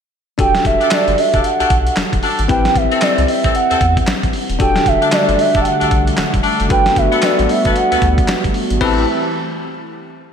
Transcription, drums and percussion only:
0.39 kick, closed hi-hat
0.55 snare, closed hi-hat
0.65 kick, closed hi-hat
0.81 closed hi-hat
0.91 snare, clap, closed hi-hat
1.08 closed hi-hat
1.18 open hi-hat
1.34 kick, closed hi-hat
1.44 closed hi-hat
1.60 closed hi-hat
1.70 kick, closed hi-hat
1.87 closed hi-hat
1.96 snare, clap, closed hi-hat
2.13 kick, closed hi-hat
2.23 open hi-hat
2.39 closed hi-hat
2.49 kick, closed hi-hat
2.65 snare, closed hi-hat
2.76 kick, closed hi-hat
2.92 closed hi-hat
3.01 snare, clap, closed hi-hat
3.18 closed hi-hat
3.28 open hi-hat
3.44 kick, closed hi-hat
3.55 closed hi-hat
3.71 closed hi-hat
3.81 kick, closed hi-hat
3.97 kick, closed hi-hat
4.07 snare, clap, closed hi-hat
4.23 kick, closed hi-hat
4.33 open hi-hat
4.50 closed hi-hat
4.60 kick, closed hi-hat
4.76 snare, closed hi-hat
4.86 kick, closed hi-hat
5.02 closed hi-hat
5.12 snare, clap, closed hi-hat
5.29 closed hi-hat
5.39 open hi-hat
5.55 kick, closed hi-hat
5.65 closed hi-hat
5.81 closed hi-hat
5.91 kick, closed hi-hat
6.07 closed hi-hat
6.17 snare, clap, closed hi-hat
6.34 kick, closed hi-hat
6.44 open hi-hat
6.60 closed hi-hat
6.70 kick, closed hi-hat
6.86 snare, closed hi-hat
6.96 kick, closed hi-hat
7.12 closed hi-hat
7.22 snare, clap, closed hi-hat
7.39 closed hi-hat
7.49 open hi-hat
7.65 kick, closed hi-hat
7.76 closed hi-hat
7.92 closed hi-hat
8.02 kick, closed hi-hat
8.18 kick, closed hi-hat
8.28 snare, clap, closed hi-hat
8.44 kick, closed hi-hat
8.54 open hi-hat
8.70 closed hi-hat
8.81 kick, crash

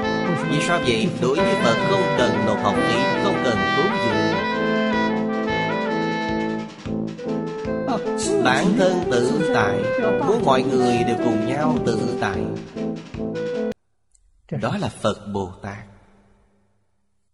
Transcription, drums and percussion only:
0.02 kick
0.13 snare
0.25 snare
0.34 snare
0.43 snare
0.64 snare
0.74 snare
0.83 kick
1.04 snare
1.14 snare
1.23 snare
1.32 snare
1.40 kick
1.50 snare
1.62 snare
1.80 snare
1.90 snare
2.02 snare
2.10 snare
2.19 kick
2.40 snare
2.56 snare
2.68 snare
2.76 kick
2.85 snare
2.98 snare
3.16 snare
3.26 snare
3.36 snare
3.45 snare
3.55 kick
3.75 snare
3.93 snare
4.03 snare
4.12 kick
4.23 snare
4.34 snare
4.54 snare
4.65 snare
4.75 snare
4.85 snare
4.93 kick
5.15 snare
5.32 snare
5.42 snare
5.49 kick
5.60 snare
5.70 snare
5.80 snare
5.90 snare
6.00 snare
6.10 snare
6.20 snare
6.29 kick
6.39 snare
6.48 snare
6.58 snare
6.68 snare
6.78 snare
6.86 kick
7.06 snare
7.17 snare
7.28 snare
7.46 snare
7.57 snare
7.65 kick
7.87 snare
7.95 snare
8.05 snare
8.22 kick
8.44 snare
8.54 snare
8.65 snare
8.85 snare
8.94 snare
9.02 kick
9.25 snare
9.34 snare
9.43 snare
9.60 kick
9.83 snare
9.92 snare
10.01 snare
10.21 snare
10.31 snare
10.40 kick
10.62 snare
10.71 snare
10.80 snare
10.97 kick
11.20 snare
11.30 snare
11.40 snare
11.49 snare
11.59 snare
11.68 snare
11.77 kick
11.97 snare
12.06 snare
12.16 snare
12.25 snare
12.34 kick
12.55 snare
12.66 snare
12.75 snare
12.95 snare
13.05 snare
13.14 kick
13.35 snare
13.45 snare
13.53 snare

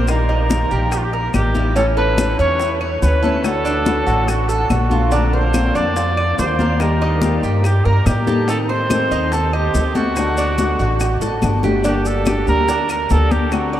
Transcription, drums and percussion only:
0.08 high bongo, high conga, claves, maracas
0.29 high bongo, high conga
0.50 high bongo, high conga, maracas
0.71 high conga, maracas
0.92 high bongo, high conga, claves, maracas
1.13 high bongo, high conga
1.34 high bongo, low bongo, high conga, claves, maracas
1.55 high bongo, high conga, maracas
1.76 high bongo, high conga, maracas
1.97 high bongo, high conga
2.18 high bongo, high conga, claves, maracas
2.40 high conga, maracas
2.60 high bongo, high conga, maracas
2.81 high bongo, high conga, claves
3.02 high bongo, low bongo, high conga, maracas
3.23 high bongo, high conga, maracas
3.44 high bongo, high conga, claves, maracas
3.65 high bongo, high conga, maracas
3.86 high bongo, high conga, maracas
4.08 high conga, maracas
4.28 high bongo, high conga, claves, maracas
4.49 high bongo, high conga, maracas
4.70 high bongo, low bongo, high conga, claves, maracas
4.91 high bongo, high conga, maracas
5.11 high bongo, high conga, maracas
5.33 high bongo, high conga
5.54 high bongo, high conga, claves, maracas
5.75 high conga, maracas
5.96 high bongo, high conga, maracas
6.17 high bongo, high conga, claves
6.39 high bongo, low bongo, high conga, maracas
6.59 high bongo, high conga, maracas
6.80 high bongo, high conga, claves, maracas
7.01 high bongo, high conga
7.22 high bongo, high conga, maracas
7.43 high conga, maracas
7.64 high bongo, high conga, claves, maracas
7.85 high bongo, high conga
8.06 high bongo, low bongo, high conga, claves, maracas
8.27 high bongo, high conga, maracas
8.48 high bongo, high conga, maracas
8.69 high bongo, high conga
8.90 high bongo, high conga, claves, maracas
9.12 high conga, maracas
9.32 high bongo, high conga, maracas
9.53 high bongo, high conga, claves
9.74 high bongo, low bongo, high conga, maracas
9.95 high bongo, high conga, maracas
10.16 high bongo, high conga, claves, maracas
10.37 high bongo, high conga, maracas
10.58 high bongo, high conga, maracas
10.79 high conga, maracas
11.00 high bongo, high conga, claves, maracas
11.21 high bongo, high conga, maracas
11.42 low bongo, high conga, claves, maracas
11.63 low bongo, high conga, maracas
11.84 high bongo, high conga, maracas
12.05 high bongo, high conga, maracas
12.26 high bongo, high conga, claves, maracas
12.47 high conga, maracas
12.68 high bongo, high conga, maracas
12.89 high bongo, high conga, claves, maracas
13.10 high bongo, low bongo, high conga, maracas
13.31 high bongo, high conga, maracas
13.52 high bongo, high conga, claves, maracas
13.73 high bongo, high conga

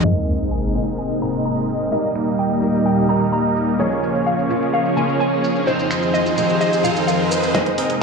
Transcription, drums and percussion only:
0.05 shaker
0.28 shaker
0.40 shaker
0.52 shaker
0.64 shaker
0.75 shaker
0.87 shaker
0.99 shaker
1.10 shaker
1.22 shaker
1.34 shaker
1.46 shaker
1.69 shaker
1.81 shaker
1.92 shaker
2.04 shaker
2.16 finger snap, shaker
2.28 shaker
2.39 shaker
2.51 shaker
2.63 shaker
2.74 shaker
2.86 shaker
2.98 shaker
3.10 shaker
3.21 shaker
3.33 shaker
3.57 shaker
3.68 shaker
3.80 shaker
3.92 shaker
4.03 shaker
4.15 shaker
4.27 shaker
4.39 shaker
4.50 shaker
4.62 shaker
4.74 shaker
4.86 shaker
4.97 shaker
5.09 shaker
5.21 shaker
5.44 shaker
5.56 shaker
5.68 shaker
5.79 shaker
5.91 finger snap, shaker
6.03 shaker
6.14 shaker
6.26 shaker
6.38 shaker
6.49 shaker
6.61 shaker
6.73 shaker
6.85 shaker
6.96 shaker
7.08 shaker
7.31 shaker
7.43 shaker
7.55 kick, snare, closed hi-hat
7.66 closed hi-hat
7.78 open hi-hat
7.90 closed hi-hat

